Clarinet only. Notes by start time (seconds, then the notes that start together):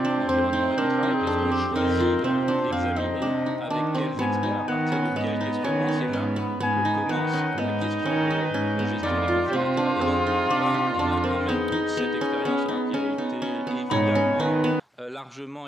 Already playing: D5
0.29 C5
0.78 A#4
1.14 G#4
1.51 G4
1.75 A#4
2.24 C5
2.72 F5
2.97 D#5
4.20 G#5
4.68 F#5
5.16 D#5
5.64 C#5
6.01 B4
6.63 G#5
7.10 F#5
7.59 D#5
8.06 C#5
8.42 B4
9.03 D5
9.52 C5
10.00 G#4
10.50 G4
10.87 F4
11.24 A#4
11.49 G#4
13.92 C#5
14.40 B4